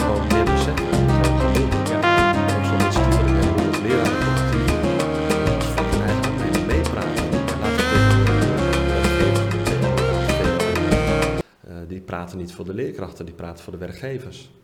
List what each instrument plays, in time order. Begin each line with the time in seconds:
Already playing: upright bass D2
0.00 grand piano C3 C4 C5, trombone D4, high conga, long guiro
0.14 trombone D4, high bongo, high conga, maracas
0.30 grand piano F3 F4 G#4, trombone F4, high bongo, high conga, high timbale, low timbale, short guiro, claves, maracas
0.46 upright bass C#2, grand piano C#3 C#4 C#5, trombone G4, high bongo, high timbale, short guiro, maracas
0.61 high bongo, high conga, long guiro, maracas
0.77 upright bass C#2, grand piano F3 F4 G#4, high bongo, high conga, high timbale, claves, maracas
0.92 upright bass C2, grand piano F3 F4 G#4, high bongo, low bongo, high conga, low timbale, short guiro, maracas
1.08 grand piano D#3 D#4 G4, trombone D#4, high conga, short guiro, maracas
1.24 high bongo, high timbale, long guiro, claves, maracas
1.39 grand piano C3 C4 C5, trombone C4, high bongo, high conga, maracas
1.55 high bongo, high conga, high timbale, low timbale, short guiro, claves, maracas
1.71 upright bass G2, grand piano D#3 D#4 G4, trombone C4, high bongo, high conga, high timbale, short guiro, maracas
1.86 trombone D#4, high bongo, high conga, long guiro, maracas
2.02 grand piano D#3 D#4 G4, trombone F4, high bongo, high conga, high timbale, maracas
2.17 upright bass G2, high bongo, low bongo, high conga, high timbale, low timbale, short guiro, claves, maracas
2.33 grand piano C#3 C#4 C#5, trombone D#4, high conga, short guiro, maracas
2.48 grand piano C#3 C#4 C#5, trombone C#4, high bongo, high conga, high timbale, long guiro, maracas
2.64 high bongo, high conga, maracas
2.80 grand piano F3 F4 G4, trombone F4, high bongo, high conga, high timbale, low timbale, short guiro, claves, maracas
2.95 upright bass C2, grand piano C3 C4 C5, trombone E4, low bongo, high timbale, short guiro, maracas
3.11 low bongo, high conga, high timbale, long guiro, maracas
3.27 grand piano E3 E4 G4, high conga, claves, maracas
3.42 upright bass F2, grand piano E3 E4 G4, high conga, low timbale, short guiro, maracas
3.58 grand piano D#3 D#4 F4, low bongo, high conga, low timbale, short guiro, maracas
3.74 high bongo, high conga, high timbale, long guiro, claves, maracas
3.89 grand piano D#3 D#4 F4, tenor saxophone A#3, high bongo, high conga, maracas
4.05 tenor saxophone C4, high bongo, high conga, high timbale, low timbale, short guiro, claves, maracas
4.20 upright bass C2, grand piano C3 C4 C5, high bongo, high conga, high timbale, short guiro, maracas
4.37 high bongo, high conga, long guiro, maracas
4.52 grand piano D#3 D#4 F4, tenor saxophone A#3, high bongo, high conga, high timbale, maracas
4.67 upright bass D#2, tenor saxophone G#3, high bongo, low bongo, high conga, high timbale, low timbale, short guiro, claves, maracas
4.83 grand piano C#3 C#4 C#5, tenor saxophone F3, high conga, short guiro, maracas
4.98 grand piano C#3 C#4 C#5, tenor saxophone D#3, high bongo, high conga, high timbale, long guiro, maracas
5.14 high bongo, high conga, maracas
5.30 grand piano G3 G4 A#4, high bongo, high conga, high timbale, low timbale, short guiro, claves, maracas
5.45 upright bass A#1, grand piano C#3 C#4 C#5, high timbale, short guiro, maracas
5.61 high bongo, high conga, long guiro, maracas
5.77 grand piano G3 G4 A#4, high bongo, high conga, high timbale, claves, maracas
5.92 upright bass G#1, high bongo, low bongo, high conga, low timbale, short guiro, maracas
6.08 grand piano C3 C4 C5, high conga, short guiro, maracas
6.23 high bongo, high conga, high timbale, long guiro, claves, maracas
6.38 grand piano D#3 D#4 F4, high bongo, high conga, maracas
6.54 high bongo, high conga, high timbale, low timbale, short guiro, claves, maracas
6.69 upright bass D#2, grand piano C3 C4 C5, high bongo, high conga, high timbale, short guiro, maracas
6.84 high bongo, high conga, long guiro, maracas
7.01 grand piano D#3 D#4 F4, high bongo, high conga, high timbale, maracas
7.17 upright bass D#2, high bongo, low bongo, high conga, high timbale, low timbale, short guiro, claves, maracas
7.32 grand piano C#3 C#4 C#5, high conga, short guiro, maracas
7.48 grand piano C#3 C#4 C#5, high bongo, high conga, high timbale, long guiro, maracas
7.64 tenor saxophone A#3, high bongo, high conga, maracas
7.78 grand piano F#3 F#4 A#4, tenor saxophone C4, high bongo, high conga, high timbale, low timbale, short guiro, claves, maracas
7.95 upright bass G#1, grand piano C3 C4 C5, high bongo, high timbale, short guiro, maracas
8.10 high bongo, high conga, long guiro, maracas
8.26 grand piano D#3 D#4 F#4, tenor saxophone A#3, high bongo, high conga, high timbale, claves, maracas
8.41 upright bass C#2, tenor saxophone G#3, high bongo, low bongo, high conga, low timbale, short guiro, maracas
8.57 grand piano C#3 C#4 C#5, tenor saxophone F3, high conga, short guiro, maracas
8.73 tenor saxophone F3, high bongo, high conga, high timbale, long guiro, claves, maracas
8.88 grand piano F3 F4 G#4, high bongo, high conga, maracas
9.04 high bongo, high conga, high timbale, low timbale, short guiro, claves, maracas
9.19 upright bass G#1, grand piano C#3 C#4 C#5, high bongo, high conga, high timbale, short guiro, maracas
9.35 high bongo, high conga, long guiro, maracas
9.51 grand piano F3 F4 G#4, high bongo, high conga, high timbale, maracas
9.66 upright bass C2, high bongo, low bongo, high conga, high timbale, low timbale, short guiro, claves, maracas
9.82 grand piano C3 C4 C5, high conga, short guiro, maracas
9.97 grand piano C3 C4 C5, tenor saxophone A#4, high bongo, high timbale, long guiro, maracas
10.12 tenor saxophone F4, high bongo, high conga, maracas
10.28 grand piano D#3 D#4 G4, tenor saxophone D#4, high bongo, high conga, high timbale, low timbale, short guiro, claves, maracas
10.43 upright bass F2, grand piano C3 C4 C5, tenor saxophone C4, high bongo, high timbale, short guiro, maracas
10.59 tenor saxophone A3, high bongo, high conga, long guiro, maracas
10.76 grand piano D#3 D#4 F4, tenor saxophone F3, high bongo, high conga, high timbale, claves, maracas
10.91 upright bass A#1, tenor saxophone D#3, high bongo, low bongo, high conga, low timbale, short guiro, maracas
11.06 grand piano C#3 C#4 C#5, high conga, short guiro, maracas
11.22 high bongo, high timbale, long guiro, claves, maracas
11.38 grand piano F3, high conga, maracas